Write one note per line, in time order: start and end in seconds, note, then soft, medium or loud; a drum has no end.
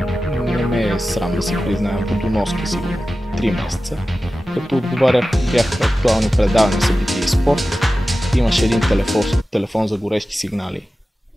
0.00 4.33 F1 medium
0.00 4.33 G#3 medium
0.00 4.33 G#4 medium
0.00 4.33 A#4 medium
0.00 4.33 D#5 medium
0.00 1.67 G#5 medium
0.08 0.16 F2 loud
0.08 open hi-hat loud
0.08 shaker medium
0.22 0.28 F2 medium
0.22 open hi-hat medium
0.22 shaker soft
0.33 0.41 D#2 medium
0.33 shaker soft
0.47 0.56 F3 loud
0.47 shaker soft
0.58 0.66 D#3 medium
0.58 open hi-hat loud
0.58 shaker medium
0.72 0.78 F3 loud
0.72 0.83 G#3 loud
0.72 0.83 C4 medium
0.72 0.83 F4 loud
0.72 shaker soft
0.83 0.94 F3 loud
0.83 shaker soft
0.97 shaker soft
1.08 1.13 F2 medium
1.08 open hi-hat loud
1.08 shaker medium
1.22 shaker soft
1.33 1.41 F2 medium
1.33 2.69 G#3 medium
1.33 2.69 C4 medium
1.33 2.69 F4 medium
1.33 shaker soft
1.47 1.59 F3 loud
1.47 shaker soft
1.52 4.33 A#5 medium
1.58 1.69 D#2 medium
1.58 open hi-hat loud
1.58 shaker medium
1.72 1.76 F2 loud
1.72 shaker soft
1.83 shaker soft
1.97 2.03 F#2 medium
1.97 shaker soft
2.08 2.16 F2 loud
2.08 open hi-hat loud
2.08 shaker medium
2.22 2.28 F2 medium
2.22 shaker soft
2.33 2.41 D#2 medium
2.33 shaker soft
2.47 2.56 F3 loud
2.47 shaker soft
2.58 2.66 D#3 medium
2.58 open hi-hat loud
2.58 shaker medium
2.72 2.78 F3 medium
2.72 2.83 G#3 loud
2.72 2.83 C4 medium
2.72 2.83 F4 loud
2.72 shaker soft
2.83 2.94 F3 loud
2.83 shaker soft
2.97 shaker soft
3.08 3.12 F2 medium
3.08 open hi-hat loud
3.08 shaker medium
3.22 shaker soft
3.33 3.41 F2 medium
3.33 4.33 G#3 medium
3.33 4.33 C4 medium
3.33 4.33 F4 medium
3.33 shaker soft
3.47 3.59 F3 loud
3.47 shaker soft
3.58 3.69 D#2 medium
3.58 open hi-hat loud
3.58 shaker medium
3.72 3.76 F2 loud
3.72 shaker soft
3.83 shaker soft
3.97 4.03 F#2 medium
3.97 shaker soft
4.08 4.16 F2 loud
4.08 open hi-hat loud
4.08 shaker medium
4.22 4.28 F2 medium
4.22 open hi-hat medium
4.22 shaker soft
4.33 4.41 D#2 medium
4.47 4.56 F3 loud
4.58 4.66 D#3 medium
4.72 4.78 F3 loud
4.83 4.94 F3 loud
4.97 snare soft
5.08 5.12 F2 medium
5.08 snare medium
5.22 snare medium
5.33 5.52 F1 loud
5.33 5.41 F2 medium
5.33 6.56 G#3 medium
5.33 9.42 A#3 medium
5.33 6.56 C4 medium
5.33 6.56 F4 medium
5.33 9.42 A#4 medium
5.33 kick loud
5.33 cross-stick medium
5.33 closed hi-hat medium
5.33 crash loud
5.33 ride medium
5.33 shaker soft
5.47 5.59 F3 loud
5.47 snare medium
5.58 5.68 F1 loud
5.58 5.69 D#2 medium
5.58 open hi-hat medium
5.58 open hi-hat loud
5.58 shaker medium
5.72 5.76 F2 loud
5.72 cross-stick medium
5.72 closed hi-hat medium
5.72 shaker soft
5.82 kick loud
5.82 snare loud
5.82 clap loud
5.82 closed hi-hat medium
5.82 ride medium
5.82 shaker soft
5.96 6.41 F1 medium
5.96 6.03 F#2 medium
5.96 snare soft
6.08 6.16 F2 loud
6.08 cross-stick medium
6.08 open hi-hat loud
6.08 ride medium
6.08 shaker medium
6.22 6.28 F2 medium
6.22 closed hi-hat medium
6.22 shaker soft
6.33 6.41 D#2 medium
6.33 kick loud
6.33 closed hi-hat medium
6.33 ride medium
6.33 shaker soft
6.47 7.03 F1 medium
6.47 6.56 F3 loud
6.47 cross-stick medium
6.47 snare medium
6.58 6.66 D#3 medium
6.58 6.70 G#3 medium
6.58 6.70 C4 medium
6.58 6.70 F4 loud
6.58 open hi-hat loud
6.58 ride medium
6.58 shaker medium
6.72 6.78 F3 loud
6.72 6.81 G#3 medium
6.72 6.81 C4 medium
6.72 6.81 F4 loud
6.72 cross-stick medium
6.72 closed hi-hat medium
6.72 shaker soft
6.83 6.94 F3 loud
6.83 7.04 G#3 medium
6.83 7.04 C4 medium
6.83 7.04 F4 medium
6.83 kick loud
6.83 cross-stick medium
6.83 snare loud
6.83 clap loud
6.83 closed hi-hat medium
6.83 ride medium
6.83 shaker soft
7.08 7.12 F2 medium
7.08 7.29 G#3 loud
7.08 7.29 C4 medium
7.08 7.29 D#4 loud
7.08 cross-stick medium
7.08 open hi-hat loud
7.08 ride medium
7.08 shaker medium
7.22 7.30 F1 medium
7.22 cross-stick medium
7.22 snare soft
7.22 closed hi-hat medium
7.22 shaker soft
7.33 7.52 F1 loud
7.33 7.41 F2 medium
7.33 8.56 G#3 medium
7.33 8.56 C4 medium
7.33 8.56 F4 medium
7.33 kick loud
7.33 closed hi-hat medium
7.33 ride medium
7.33 shaker soft
7.47 7.59 F3 loud
7.57 7.68 F1 loud
7.57 7.69 D#2 medium
7.57 cross-stick medium
7.57 open hi-hat loud
7.57 ride medium
7.57 shaker medium
7.72 7.76 F2 loud
7.72 cross-stick medium
7.72 snare soft
7.72 clap soft
7.72 closed hi-hat medium
7.72 shaker soft
7.82 kick loud
7.82 snare loud
7.82 clap loud
7.82 closed hi-hat medium
7.82 ride medium
7.82 shaker soft
7.97 8.41 F1 medium
7.97 8.03 F#2 medium
7.97 cross-stick medium
8.08 8.16 F2 loud
8.08 open hi-hat loud
8.08 ride medium
8.08 shaker medium
8.22 8.28 F2 medium
8.22 snare medium
8.22 open hi-hat medium
8.22 shaker soft
8.33 8.41 D#2 medium
8.33 kick loud
8.33 cross-stick medium
8.33 closed hi-hat medium
8.33 ride medium
8.33 shaker soft
8.47 9.03 F1 medium
8.47 8.56 F3 loud
8.47 snare soft
8.58 8.66 D#3 medium
8.58 8.70 G#3 medium
8.58 8.70 C4 medium
8.58 8.70 F4 loud
8.58 kick medium
8.58 open hi-hat loud
8.58 ride medium
8.58 shaker medium
8.72 8.78 F3 loud
8.72 8.81 G#3 medium
8.72 8.81 C4 medium
8.72 8.81 F4 loud
8.72 cross-stick medium
8.72 closed hi-hat medium
8.72 ride soft
8.72 shaker soft
8.82 8.94 F3 loud
8.82 9.04 G#3 medium
8.82 9.04 C4 medium
8.82 kick loud
8.82 snare loud
8.82 clap loud
8.82 closed hi-hat medium
8.82 ride medium
8.82 shaker soft
9.08 9.12 F2 medium
9.08 9.29 G#3 medium
9.08 9.29 C4 medium
9.08 9.29 D#4 loud
9.08 cross-stick medium
9.08 open hi-hat loud
9.08 ride medium
9.08 shaker medium
9.22 9.30 F1 medium
9.22 snare medium
9.22 closed hi-hat medium
9.22 shaker soft
9.33 9.42 F1 loud
9.33 9.41 F2 medium
9.33 9.42 G#3 medium
9.33 9.42 C4 medium
9.33 9.42 F4 medium
9.33 kick loud
9.33 closed hi-hat medium
9.33 ride medium
9.33 shaker soft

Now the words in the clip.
не ме е срам да си призная, водоноска сигурно 3 месеца. Като отговарях, бях актуални предавания, събития и спорт. Имаше един телефон, телефон за горещи сигнали,